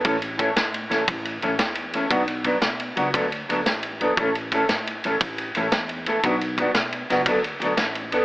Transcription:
<<
  \new Staff \with { instrumentName = "Clean electric guitar" } { \time 12/8 \key a \major \tempo 4. = 116 <e a cis' a'>8 r8 <e a cis' a'>8 r4 <e a cis' a'>8 r4 <e a cis' a'>8 r4 <e a cis' a'>8 | <fis b d' fis'>8 r8 <fis b d'>8 r4 <fis b d' fis'>8 <fis b d' a'>8 r8 <fis b d' a'>8 r4 <fis b d' a'>8 | <e a cis' a'>8 r8 <e a cis' a'>8 r4 <e a cis' a'>8 r4 <e a cis' a'>8 r4 <e a a'>8 | <fis b d' fis'>8 r8 <fis b d' fis'>8 r4 <fis b d' fis'>8 <fis b d' a'>8 r8 <fis b d' a'>8 r4 <b d' a'>8 | }
  \new Staff \with { instrumentName = "Upright bass" } { \clef bass \time 12/8 \key a \major a,,4. a,4 a,,8 a,,4 a,,8 e,4. | b,,4. b,4 cis,8 d,4 d,8 a,,4. | a,,4. a,4 a,,8 a,,4 a,,8 e,4. | b,,4. b,4 cis,8 d,4 d,8 a,,4. | }
  \new DrumStaff \with { instrumentName = "Drums" } \drummode { \time 12/8 <bd cymr>8 cymr8 <bd cymr>8 <cymr sn>8 cymr8 <cymr sn>8 <bd cymr>8 cymr8 cymr8 <cymr sn>8 cymr8 cymr8 | <bd cymr>8 cymr8 <bd cymr>8 <cymr sn>8 cymr8 cymr8 <bd cymr>8 cymr8 cymr8 <cymr sn>8 cymr8 cymr8 | <bd cymr>8 cymr8 <bd cymr>8 <cymr sn>8 cymr8 cymr8 <bd cymr>8 cymr8 cymr8 <cymr sn>8 cymr8 cymr8 | <bd cymr>8 cymr8 <bd cymr>8 <cymr sn>8 cymr8 <cymr sn>8 <bd cymr>8 cymr8 cymr8 <cymr sn>8 cymr8 cymr8 | }
>>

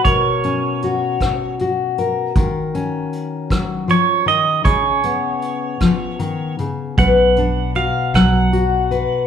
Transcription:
<<
  \new Staff \with { instrumentName = "Pedal steel guitar" } { \time 6/8 \key fis \major \tempo 4. = 52 cis''2 r4 | r2 cis''8 dis''8 | cis''2~ cis''8 r8 | fis''4 eis''8 fis''4. | }
  \new Staff \with { instrumentName = "Steel-string acoustic guitar" } { \time 6/8 \key fis \major << { ais'8 cis'8 fis'4 fis'8 ais'8 | ais'8 cis'2~ cis'8 | gis'8 b2~ b8 | b'8 d'8 fis'4 fis'8 b'8 | } \\ { b,4. b,4. | dis4. fis8 eis8 dis8 | cis4. eis8 dis8 cis8 | b,4. fis4. | } >> }
  \new Staff \with { instrumentName = "Fingered electric bass" } { \clef bass \time 6/8 \key fis \major r2. | r2. | r2. | b,,4. b,,4. | }
  \new DrumStaff \with { instrumentName = "Drums" } \drummode { \time 6/8 <hh bd>8 hh8 hh8 <hh bd ss>8 hh8 hh8 | <hh bd>8 hh8 hh8 <hh bd ss>8 hh8 hh8 | <hh bd>8 hh8 hh8 <hh bd ss>8 hh8 hh8 | <hh bd>8 hh8 hh8 <hh bd ss>8 hh8 hh8 | }
>>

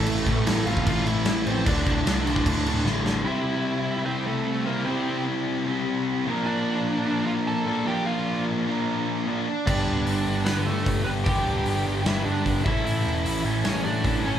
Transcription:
<<
  \new Staff \with { instrumentName = "Lead electric guitar" } { \time 4/4 \key c \mixolydian \tempo 4 = 150 <a a'>4. <f' f''>8 <f' f''>8 <e' e''>4 <c' c''>8 | <d' d''>2. r4 | <e' e''>2 <c' c''>8 <a a'>4 <bes bes'>8 | <c' c''>4 r2. |
<d' d''>2 <f' f''>8 <a' a''>4 <g' g''>8 | <f' f''>4 r2. | <d' d''>2 <b b'>8 <a a'>4 <b b'>8 | <g' g''>2 <e' e''>8 <d' d''>4 <e' e''>8 |
<e' e''>4. r8 <cis' cis''>8 <d' d''>4 <cis' cis''>8 | }
  \new Staff \with { instrumentName = "Distorted electric guitar" } { \time 4/4 \key c \mixolydian <a, e a c' e' a'>4. <a, e a c' e' a'>2 r8 | <d, a, d a f'>2 <d, a, d a f'>2 | <c g c' e' g' c''>2 <c g c' e' g' c''>2 | <c g c' e' g' c''>2 <c g c' e' g' c''>4. <bes, f bes d' f' bes'>8~ |
<bes, f bes d' f' bes'>4. <bes, f bes d' f' bes'>2 <bes, f bes d' f' bes'>8~ | <bes, f bes d' f' bes'>4. <bes, f bes d' f' bes'>2 r8 | <g, d g b d' g'>2 <g, d g b d' g'>2 | <g, d g b d' g'>2 <g, d g b d' g'>4. <a, e a cis' e' a'>8~ |
<a, e a cis' e' a'>4. <a, e a cis' e' a'>2 <a, e a cis' e' a'>8 | }
  \new Staff \with { instrumentName = "Overdriven electric guitar" } { \clef bass \time 4/4 \key c \mixolydian <a, e a>8 <a, e a>8 <a, e a>8 <a, e a>8 <a, e a>8 <a, e a>8 <a, e a>8 <a, e a>8 | <d, a, d>8 <d, a, d>8 <d, a, d>8 <d, a, d>8 <d, a, d>8 <d, a, d>8 <d, a, d>8 <d, a, d>8 | <c g c' e' g' c''>2 <c g c' e' g' c''>2 | <c g c' e' g' c''>2 <c g c' e' g' c''>4. <bes, f bes d' f' bes'>8~ |
<bes, f bes d' f' bes'>4. <bes, f bes d' f' bes'>2 <bes, f bes d' f' bes'>8~ | <bes, f bes d' f' bes'>4. <bes, f bes d' f' bes'>2 r8 | <g, d g b d' g'>2 <g, d g b d' g'>2 | <g, d g b d' g'>2 <g, d g b d' g'>4. <a, e a cis' e' a'>8~ |
<a, e a cis' e' a'>4. <a, e a cis' e' a'>2 <a, e a cis' e' a'>8 | }
  \new Staff \with { instrumentName = "Overdriven electric guitar" } { \clef bass \time 4/4 \key c \mixolydian <a, e a>8 <a, e a>8 <a, e a>8 <a, e a>8 <a, e a>8 <a, e a>8 <a, e a>8 <a, e a>8 | <d, a, d>8 <d, a, d>8 <d, a, d>8 <d, a, d>8 <d, a, d>8 <d, a, d>8 <d, a, d>8 <d, a, d>8 | <c g c' e' g' c''>2.~ <c g c' e' g' c''>8 <c g c' e' g' c''>8 | <c g c' e' g' c''>2.~ <c g c' e' g' c''>8 <bes, f bes d' f' bes'>8~ |
<bes, f bes d' f' bes'>2. <bes, f bes d' f' bes'>8 <bes, f bes d' f' bes'>8~ | <bes, f bes d' f' bes'>2. <bes, f bes d' f' bes'>8 r8 | <g, d g b d' g'>2.~ <g, d g b d' g'>8 <g, d g b d' g'>8 | <g, d g b d' g'>2.~ <g, d g b d' g'>8 <a, e a cis' e' a'>8~ |
<a, e a cis' e' a'>2. <a, e a cis' e' a'>8 <a, e a cis' e' a'>8 | }
  \new Staff \with { instrumentName = "Picked electric bass" } { \clef bass \time 4/4 \key c \mixolydian a,,8 a,,8 a,,8 a,,8 a,,8 a,,8 a,,8 a,,8 | d,,8 d,,8 c,4 d,8 d,,8 a,,4 | r1 | r1 |
r1 | r1 | g,,8 d,,8 g,,8 g,,8 g,,8 g,8 g,,8 g,,8 | g,,8 d,,8 g,,8 g,,8 g,,8 g,8 g,,8 a,,8 |
a,,8 e,,8 a,,8 a,,8 a,,8 a,8 a,,8 a,,8 | }
  \new DrumStaff \with { instrumentName = "Drums" } \drummode { \time 4/4 cymc8 <cymc bd>8 <cymc sn>8 cymc16 bd16 <cymc bd>8 cymc8 <cymc sn>8 cymc8 | <cymc bd>8 <cymc bd>8 <cymc sn>8 cymc16 bd16 <cymc bd>8 cymc8 sn8 sn8 | r4 r4 r4 r4 | r4 r4 r4 r4 |
r4 r4 r4 r4 | r4 r4 r4 r4 | <cymc bd>4 hho4 <hho sn>4 <hho bd>4 | <hho bd>4 hho4 <hho sn>4 <hho bd>8 bd8 |
hho4 hho4 <hho sn>4 <hho bd>4 | }
>>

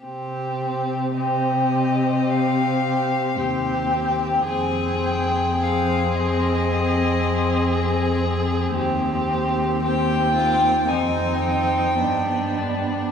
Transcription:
<<
  \new Staff \with { instrumentName = "Violin" } { \time 4/4 \key c \minor \tempo 4 = 55 r4 ees''4 f''4 g''4 | aes''8 g''8 f''8 ees''2 r8 | r4 g''4 aes''8 g''4 d''8 | }
  \new Staff \with { instrumentName = "Violin" } { \time 4/4 \key c \minor g'4 g'2 g'4 | aes'4 aes'2. | g'4 g'8 f'8 ees'4 d'4 | }
  \new Staff \with { instrumentName = "Viola" } { \time 4/4 \key c \minor c'4 c'2 c'4 | c'4 c'2. | c'4 c'4 c'4 b4 | }
  \new Staff \with { instrumentName = "Cello" } { \clef bass \time 4/4 \key c \minor c2. ees,4 | f,1 | ees,2 f,4 g,4 | }
>>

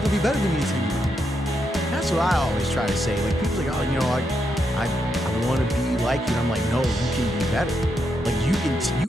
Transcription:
<<
  \new Staff \with { instrumentName = "Soft synth lead" } { \time 4/4 \key e \major \tempo 4 = 106 b'4 r4. e''8 cis''4 | b'8 b'4. gis'4 cis''8 dis''8 | cis''2~ cis''8 e''8 cis''4 | b'8 b'4 a'8 gis'8 gis'4 fis'8 | }
  \new Staff \with { instrumentName = "Overdriven electric guitar" } { \time 4/4 \key e \major <cis gis cis' e' gis'>8 <cis' e' gis'>8 <gis cis' e' gis'>4. <cis' e' gis'>8 <gis cis' e' gis'>8 <cis' e' gis'>8 | <e gis b e' gis'>8 <b e' gis'>8 <gis b e' gis'>4. <b e' gis'>8 <gis b e' gis'>8 <b e' gis'>8 | <b, dis fis b dis' a'>8 <fis b dis' a'>8 <fis b dis' a'>4. <fis b dis' a'>8 <fis b dis' a'>8 <fis b dis' a'>8 | <e gis b e' gis'>8 <b e' gis'>8 <gis b e' gis'>4. <b e' gis'>8 <gis b e' gis'>8 <b e' gis'>8 | }
  \new Staff \with { instrumentName = "Fingered electric bass" } { \clef bass \time 4/4 \key e \major cis,8 cis,8 fis,8 b,,8 cis,4 e,8 dis,8 | e,,4 e,,8 e,,8 e,,8 e,,8 e,8 cis,8 | b,,8 b,,8 e,8 a,,8 b,,4 dis,8 dis,8 | e,,4 e,,8 e,,8 e,,8 e,,8 e,8 b,,8 | }
  \new DrumStaff \with { instrumentName = "Drums" } \drummode { \time 4/4 <hho bd>8 hho8 <hho sn>8 hho16 bd16 <hho bd>8 hho8 <hho sn>8 hho8 | <hho bd>8 hho8 <hho sn>8 hho16 bd16 <hho bd>8 hho8 <hho sn>8 hho8 | <hho bd>8 hho8 <hho sn>8 hho16 bd16 <hho bd>8 hho8 <hho sn>8 hho8 | <cymc bd>8 hho8 <hho sn>8 hho16 bd16 <hho bd>8 hho8 <hho sn>8 hho8 | }
>>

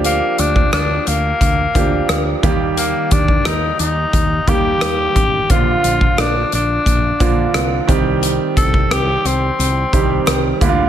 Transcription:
<<
  \new Staff \with { instrumentName = "Tenor saxophone" } { \time 4/4 \key c \dorian \tempo 4 = 88 bes8 d'8 d'8 bes2 r8 | bes8 d'8 ees'8 ees'4 g'4. | f'4 d'8 d'2 r8 | r8 a'8 g'8 c'2 r8 | }
  \new Staff \with { instrumentName = "Grand piano" } { \time 4/4 \key c \dorian <f bes d' g'>4. r4 <f bes d' g'>4 <ees g bes g'>8~ | <ees g bes g'>4. r4 <ees g bes g'>4. | <d f bes f'>2 r8 <d f bes f'>4 <ees g c' g'>8~ | <ees g c' g'>4. r4 <ees g c' g'>4 <d g bes e' f'>8 | }
  \new Staff \with { instrumentName = "Fretless electric bass" } { \clef bass \time 4/4 \key c \dorian d,8 d,8 d,8 d,8 d,8 d,8 d,8 ees,8~ | ees,8 ees,8 ees,8 ees,8 ees,8 ees,8 ees,8 a,,8 | bes,,8 bes,,8 bes,,8 bes,,8 bes,,8 bes,,8 c,8 c,8~ | c,8 c,8 c,8 c,8 c,8 c,8 c,8 d,8 | }
  \new DrumStaff \with { instrumentName = "Drums" } \drummode { \time 4/4 hh8 hh16 bd16 <hh ss>8 hh8 <hh bd>8 <hh bd>8 <hh ss>8 <hh bd>8 | hh8 <hh bd>16 bd16 <hh ss>8 hh8 <hh bd>8 <hh bd>8 <hh ss>8 <hh bd>8 | <hh bd>8 hh16 bd16 <hh ss>8 hh8 <hh bd>8 <hh bd>8 <hh ss>8 <hh bd>8 | hh8 <hh bd>16 bd16 <hh ss>8 hh8 hh8 <hh bd>8 <hh ss>8 <hh bd>8 | }
>>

